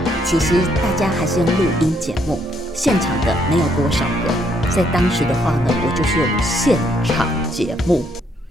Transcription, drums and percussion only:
0.05 snare loud
0.05 open hi-hat medium
0.41 kick medium
0.41 open hi-hat medium
0.60 snare soft
0.76 kick loud
0.76 open hi-hat medium
1.12 open hi-hat medium
1.47 snare loud
1.47 open hi-hat medium
1.82 open hi-hat medium
2.17 kick loud
2.17 open hi-hat medium
2.53 open hi-hat medium
2.87 snare loud
2.87 open hi-hat medium
3.22 kick loud
3.22 open hi-hat medium
3.58 open hi-hat medium
3.93 kick loud
3.93 open hi-hat medium
4.28 snare loud
4.28 open hi-hat medium
4.63 kick loud
4.63 open hi-hat medium
4.98 kick loud
4.98 open hi-hat medium
5.34 open hi-hat medium
5.68 snare loud
5.68 open hi-hat medium
6.04 kick loud
6.04 open hi-hat medium
6.22 snare soft
6.38 kick loud
6.38 open hi-hat medium
6.74 open hi-hat medium
7.09 snare loud
7.09 open hi-hat medium
7.44 open hi-hat medium
7.79 kick loud
7.79 open hi-hat medium
8.15 open hi-hat medium

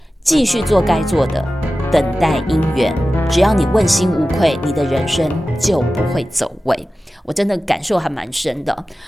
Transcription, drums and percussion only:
0.62 high bongo medium
0.62 high conga soft
0.62 high timbale medium
0.62 claves medium
0.79 high bongo soft
0.79 high conga soft
0.79 high timbale medium
0.96 high bongo medium
0.96 high conga medium
0.96 low timbale medium
1.13 high bongo soft
1.13 high conga soft
1.13 low conga medium
1.13 high timbale medium
1.13 claves medium
1.29 high bongo medium
1.29 high conga soft
1.47 high bongo soft
1.47 high conga soft
1.62 high bongo soft
1.62 low bongo medium
1.62 high conga medium
1.62 high timbale medium
1.62 low timbale medium
1.62 claves medium
1.79 high conga medium
1.79 high timbale medium
1.96 high bongo medium
1.96 high conga soft
2.13 high bongo soft
2.13 high conga soft
2.13 high timbale medium
2.28 high bongo medium
2.28 high conga medium
2.28 high timbale medium
2.28 low timbale medium
2.28 claves medium
2.46 high bongo soft
2.46 high conga soft
2.63 high bongo medium
2.63 high conga soft
2.63 high timbale medium
2.80 high bongo soft
2.80 high conga soft
2.80 high timbale medium
2.80 claves medium
2.97 high bongo soft
2.97 low bongo medium
2.97 high conga medium
2.97 low timbale medium
3.13 high conga medium
3.13 high timbale medium
3.30 high bongo medium
3.30 high timbale medium
3.30 claves medium
3.47 high bongo soft
3.47 high conga soft
3.47 high timbale medium
3.63 high bongo medium
3.63 high conga medium
3.63 low timbale medium
3.80 high bongo soft
3.80 high conga soft
3.80 low conga medium
3.80 high timbale loud
3.80 claves medium
3.97 high bongo medium
3.97 high conga soft
4.13 high bongo soft
4.13 high conga soft
4.29 high bongo soft
4.29 low bongo medium
4.29 high conga medium
4.29 high timbale medium
4.29 low timbale medium
4.29 claves medium
4.47 high conga medium
4.47 high timbale medium
4.63 high bongo medium
4.63 high conga soft
4.80 high bongo soft
4.80 high conga soft
4.80 high timbale medium
4.97 high bongo medium
4.97 high conga medium
4.97 high timbale medium
4.97 low timbale medium
4.97 claves medium
5.14 high bongo soft
5.14 high timbale medium
5.30 high bongo medium
5.30 high conga loud
5.30 high timbale medium
5.47 high bongo soft
5.47 low conga medium
5.47 low timbale medium
5.47 claves medium
5.64 high bongo soft
5.64 low bongo medium
5.64 low conga medium
5.64 low timbale medium
5.81 low conga medium
5.81 low timbale medium
5.97 low bongo medium
5.97 low conga medium
5.97 low timbale medium
5.97 claves medium

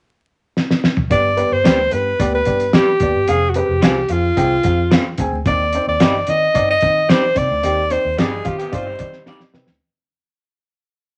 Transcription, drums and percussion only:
0.57 snare medium
0.71 snare medium
0.84 snare medium
0.97 mid tom medium
1.11 kick loud
1.11 closed hi-hat medium
1.37 closed hi-hat medium
1.65 snare loud
1.65 closed hi-hat loud
1.91 closed hi-hat medium
2.20 kick medium
2.20 closed hi-hat medium
2.45 kick medium
2.45 closed hi-hat medium
2.60 closed hi-hat medium
2.73 snare loud
2.73 closed hi-hat medium
3.00 kick medium
3.00 closed hi-hat medium
3.28 closed hi-hat medium
3.54 closed hi-hat medium
3.82 snare loud
3.82 closed hi-hat loud
4.09 closed hi-hat medium
4.37 kick medium
4.37 closed hi-hat medium
4.63 kick medium
4.63 closed hi-hat medium
4.91 snare loud
4.91 closed hi-hat medium
5.18 kick medium
5.18 closed hi-hat medium
5.46 kick loud
5.46 closed hi-hat medium
5.73 closed hi-hat medium
6.00 snare loud
6.00 closed hi-hat loud
6.27 closed hi-hat medium
6.55 kick medium
6.55 closed hi-hat medium
6.81 kick medium
6.81 closed hi-hat medium
7.09 snare loud
7.09 closed hi-hat medium
7.36 kick medium
7.36 closed hi-hat medium
7.63 closed hi-hat medium
7.90 closed hi-hat medium
8.18 snare loud
8.18 closed hi-hat medium
8.45 kick medium
8.45 closed hi-hat medium
8.60 closed hi-hat soft
8.73 kick medium
8.73 closed hi-hat medium
8.99 kick medium
8.99 closed hi-hat medium
9.13 snare soft
9.26 snare soft
9.40 snare medium
9.54 snare medium
9.67 snare medium

